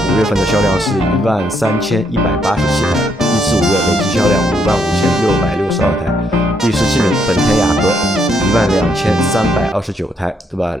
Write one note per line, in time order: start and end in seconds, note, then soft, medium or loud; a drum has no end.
0.00 0.16 G#1 medium
0.00 0.20 A#2 medium
0.00 0.21 A#3 medium
0.00 0.21 A#4 medium
0.08 0.27 C3 medium
0.08 0.25 G#3 medium
0.08 0.25 D4 medium
0.08 0.25 G4 medium
0.08 0.25 C5 medium
0.23 0.28 G#2 medium
0.23 0.30 G#3 medium
0.23 0.29 G#4 medium
0.34 0.54 G#1 medium
0.34 1.08 A#2 medium
0.34 1.10 A#3 medium
0.34 1.09 A#4 medium
0.34 muted clean electric guitar stroke soft
0.47 0.67 D3 medium
0.47 0.69 G#3 medium
0.47 0.70 C4 medium
0.47 0.70 D4 medium
0.47 0.61 D4 medium
0.47 0.70 F4 medium
0.47 0.60 G4 medium
0.47 muted clean electric guitar stroke medium
0.60 0.80 G#1 loud
0.60 muted clean electric guitar stroke soft
0.75 muted clean electric guitar stroke soft
0.86 1.05 C3 medium
0.86 muted clean electric guitar stroke soft
0.99 1.09 A#1 medium
0.99 1.27 G#3 medium
0.99 1.16 G#3 medium
0.99 1.27 C4 medium
0.99 1.27 D4 medium
0.99 1.16 D4 medium
0.99 1.27 F4 medium
0.99 1.15 G4 medium
0.99 1.15 C5 medium
1.13 1.31 C3 medium
1.27 muted clean electric guitar stroke medium
1.38 1.53 G#3 medium
1.38 1.52 D4 medium
1.38 1.52 G4 medium
1.38 1.52 C5 medium
1.53 1.72 D3 medium
1.53 muted clean electric guitar stroke soft
1.63 1.86 G#3 medium
1.63 1.81 G#3 medium
1.63 1.86 C4 medium
1.63 1.87 D4 medium
1.63 1.81 D4 medium
1.63 1.87 G4 loud
1.63 1.81 G4 medium
1.63 1.82 C5 loud
1.90 2.09 F3 medium
1.90 muted clean electric guitar stroke soft
2.05 muted clean electric guitar stroke soft
2.16 2.36 A#1 medium
2.16 2.35 F3 medium
2.16 2.38 G#3 loud
2.16 2.33 G#3 medium
2.16 2.38 C4 medium
2.16 2.39 D4 medium
2.16 2.34 D4 loud
2.16 2.39 G4 loud
2.16 2.34 C5 loud
2.16 muted clean electric guitar stroke loud
2.40 2.47 A#2 medium
2.40 2.50 A#3 medium
2.40 2.49 A#4 medium
2.40 muted clean electric guitar stroke soft
2.57 2.83 D2 loud
2.57 2.92 C3 medium
2.57 2.76 D3 medium
2.57 2.92 C4 medium
2.57 2.68 D4 soft
2.57 2.68 G4 medium
2.57 2.68 C5 medium
2.57 2.93 C5 medium
2.67 2.90 G#3 medium
2.67 2.90 C4 medium
2.67 2.91 D4 medium
2.67 2.91 G4 medium
2.67 muted clean electric guitar stroke soft
2.83 2.92 F2 medium
2.83 muted clean electric guitar stroke soft
2.93 3.05 A#2 medium
2.93 3.13 C3 medium
2.93 3.09 G#3 medium
2.93 3.07 A#3 medium
2.93 3.09 D4 medium
2.93 3.09 G4 medium
2.93 3.06 A#4 medium
2.93 muted clean electric guitar stroke medium
3.10 muted clean electric guitar stroke medium
3.10 muted fingered electric bass stroke soft
3.18 3.32 A#2 medium
3.18 3.58 D3 medium
3.18 3.39 D3 loud
3.18 3.37 G#3 medium
3.18 3.35 G#3 medium
3.18 3.37 C4 medium
3.18 3.37 D4 medium
3.18 3.59 D4 loud
3.18 3.38 G4 medium
3.18 3.35 C5 medium
3.18 3.58 D5 loud
3.18 muted clean electric guitar stroke medium
3.35 muted fingered electric bass stroke soft
3.35 muted clean electric guitar stroke soft
3.47 3.66 D2 medium
3.59 3.80 F3 medium
3.59 3.96 F3 medium
3.59 3.92 G#3 medium
3.59 3.92 C4 medium
3.59 3.92 D4 medium
3.59 4.02 F4 medium
3.59 3.92 G4 medium
3.59 4.02 F5 loud
3.59 muted clean electric guitar stroke soft
3.73 3.90 G#3 medium
3.73 3.90 D4 medium
3.73 3.90 G4 loud
3.73 3.90 C5 medium
3.87 3.96 G2 medium
3.98 4.13 D3 medium
3.98 4.17 F3 medium
3.98 4.13 D4 medium
3.98 4.14 D5 loud
3.98 muted fingered electric bass stroke soft
3.98 muted clean electric guitar stroke soft
4.13 4.22 A#2 medium
4.13 4.48 C3 medium
4.13 4.53 C4 medium
4.13 4.54 C5 medium
4.13 muted clean electric guitar stroke soft
4.24 4.55 A#1 loud
4.24 4.43 F3 medium
4.24 4.42 G#3 medium
4.24 4.42 D4 medium
4.24 4.42 G4 medium
4.24 4.42 C5 loud
4.37 4.65 G#3 medium
4.37 4.65 C4 medium
4.37 4.65 D4 medium
4.37 4.66 G4 medium
4.51 4.65 G#2 medium
4.51 4.66 G#3 medium
4.51 4.66 G#4 medium
4.51 muted clean electric guitar stroke soft
4.65 4.74 A#1 medium
4.65 6.03 G2 medium
4.65 4.83 D3 medium
4.65 6.04 G3 medium
4.65 4.76 D4 soft
4.65 4.76 G4 medium
4.65 6.04 G4 medium
4.65 4.76 C5 medium
4.77 muted clean electric guitar stroke soft
4.91 5.11 F2 medium
4.91 muted clean electric guitar stroke soft
5.02 5.21 C3 medium
5.02 5.47 G3 medium
5.02 5.17 G#3 medium
5.02 5.47 C4 medium
5.02 5.47 D4 medium
5.02 5.16 D4 medium
5.02 5.47 G4 medium
5.02 5.16 C5 medium
5.17 muted clean electric guitar stroke soft
5.28 5.49 A#1 medium
5.28 5.48 D3 loud
5.28 5.43 G#3 medium
5.28 5.42 D4 medium
5.28 5.41 G4 medium
5.28 5.41 C5 medium
5.43 muted clean electric guitar stroke soft
5.69 5.88 F3 medium
5.69 muted clean electric guitar stroke soft
5.80 5.92 D2 loud
5.80 5.97 G#3 medium
5.80 5.97 D4 loud
5.80 5.97 G4 loud
5.80 5.98 C5 loud
5.80 6.29 D5 medium
6.06 6.27 A#1 loud
6.06 6.18 G#3 medium
6.06 6.19 C4 medium
6.06 6.19 D4 medium
6.06 6.19 A#4 loud
6.06 muted clean electric guitar stroke soft
6.21 muted clean electric guitar stroke soft
6.32 6.52 A#1 loud
6.32 6.51 F3 medium
6.32 6.54 G#3 loud
6.32 6.49 G#3 medium
6.32 6.54 C4 medium
6.32 6.55 D4 loud
6.32 6.50 D4 loud
6.32 6.50 G4 loud
6.32 6.55 G#4 loud
6.32 6.50 C5 medium
6.59 6.65 A#2 medium
6.59 6.67 A#3 medium
6.59 6.66 A#4 medium
6.59 muted clean electric guitar stroke soft
6.73 6.99 D2 medium
6.73 7.09 C3 medium
6.73 6.92 D3 medium
6.73 7.14 C4 medium
6.73 6.84 D4 soft
6.73 6.85 G4 medium
6.73 6.85 C5 medium
6.73 7.13 C5 medium
6.83 7.06 G#3 medium
6.83 7.06 C4 medium
6.83 7.06 D4 medium
6.83 7.06 G4 medium
6.83 muted clean electric guitar stroke soft
6.99 7.08 F2 loud
7.11 7.37 A#2 medium
7.11 7.29 C3 medium
7.11 7.25 G#3 medium
7.11 7.37 A#3 medium
7.11 7.25 D4 medium
7.11 7.25 G4 medium
7.11 7.37 A#4 medium
7.11 7.24 C5 medium
7.25 muted fingered electric bass stroke soft
7.25 muted clean electric guitar stroke soft
7.36 7.47 A#2 loud
7.36 7.74 D3 loud
7.36 7.55 D3 loud
7.36 7.54 G#3 medium
7.36 7.51 G#3 medium
7.36 7.54 C4 medium
7.36 7.54 D4 medium
7.36 7.79 D4 loud
7.36 7.51 D4 medium
7.36 7.54 G4 medium
7.36 7.51 G4 medium
7.36 7.50 C5 medium
7.36 7.80 D5 loud
7.51 muted fingered electric bass stroke soft
7.51 muted clean electric guitar stroke soft
7.62 7.82 D2 medium
7.76 7.96 F3 medium
7.76 8.15 F3 medium
7.76 8.08 G#3 medium
7.76 8.08 C4 medium
7.76 8.08 D4 medium
7.76 8.17 F4 loud
7.76 8.08 G4 medium
7.76 8.18 F5 loud
7.76 muted clean electric guitar stroke soft
7.88 8.05 G#3 medium
7.88 8.05 D4 medium
7.88 8.05 G4 medium
7.88 8.05 C5 medium
8.03 8.12 G2 medium
8.14 8.29 D3 medium
8.14 8.34 F3 medium
8.14 8.29 D4 medium
8.14 8.29 D5 loud
8.14 muted fingered electric bass stroke soft
8.14 muted clean electric guitar stroke soft
8.29 8.38 A#2 medium
8.29 8.64 C3 medium
8.29 8.64 C4 loud
8.29 8.64 C5 medium
8.29 muted clean electric guitar stroke soft
8.40 8.71 A#1 loud
8.40 8.60 F3 loud
8.40 8.57 G#3 medium
8.40 8.57 D4 medium
8.40 8.57 G4 loud
8.40 8.57 C5 medium
8.53 8.81 G#3 medium
8.53 8.81 C4 medium
8.53 8.81 D4 medium
8.53 8.82 G4 medium
8.66 8.81 G#2 medium
8.66 8.81 G#3 medium
8.66 8.81 G#4 medium
8.66 muted clean electric guitar stroke soft
8.80 8.89 A#1 loud
8.80 9.72 G2 medium
8.80 9.00 D3 medium
8.80 9.72 G3 medium
8.80 8.92 D4 soft
8.80 8.92 G4 medium
8.80 9.72 G4 medium
8.80 8.92 C5 medium
8.93 muted clean electric guitar stroke soft
9.06 9.26 F2 medium
9.06 muted clean electric guitar stroke soft
9.18 9.37 C3 medium
9.18 9.62 G3 medium
9.18 9.33 G#3 medium
9.18 9.62 C4 medium
9.18 9.63 D4 medium
9.18 9.32 D4 medium
9.18 9.63 G4 medium
9.18 9.32 G4 medium
9.18 9.31 C5 medium
9.32 muted clean electric guitar stroke soft
9.44 9.64 A#1 medium
9.44 9.63 D3 medium
9.44 9.58 G#3 medium
9.44 9.58 D4 medium
9.44 9.58 G4 medium
9.44 9.58 C5 medium
9.59 muted clean electric guitar stroke soft